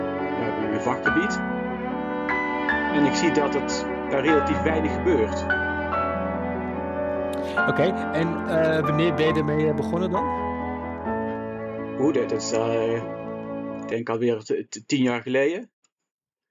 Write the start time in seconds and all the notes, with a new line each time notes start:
Already playing: C#3 F#3 C#4 F#4 A4 B4 F#5 A5 B5
0.00 E4
0.19 D4 F#4
0.40 E4
0.62 C#4 F#4
0.85 E4
1.06 D2 B3 F#5 D6 F#6
1.28 F#3
1.49 B3
1.70 F#4
1.90 B3 D4
2.10 B4
2.29 F#4 B5 B6
2.50 B3
2.69 D2 A5 A6
2.90 F#3
3.09 B3
3.29 F#4
3.49 B3
3.69 B4
3.88 F#4
4.08 B3
4.28 E1 E2 C#4 G#5 E6 G#6
4.48 F#3
4.68 B3 D4
4.89 F#4
5.10 C#4 D4
5.31 D5
5.50 D4 F#4 F#5 F#6
5.73 D4
5.92 B2 C#4 E5 C#6 E6
6.13 F#3
6.34 B3 D4
6.54 F#4
6.74 C#4 D4
6.96 D5
7.16 F#4
7.37 D4
7.57 F1 F2 C4 F5 C6 F6
7.79 A3
8.00 C4 D4
8.21 F4
8.41 C4 A4
8.64 C5
8.84 B3 A4 D5 D6
9.05 F4
9.27 F2 A3 C5 C6
9.50 A3
9.70 D#4
9.93 A3
10.14 E2 B3 B4 G#5 B5
10.37 G#3
10.60 D4
10.83 E4
11.05 A1 A2 C#4 A4 E5 A5
11.30 A3
11.55 C#4
11.79 E4
12.04 C#4
12.28 A3
12.53 C#4
12.78 E4
13.02 E3
13.24 A3
13.48 C#4
13.70 E4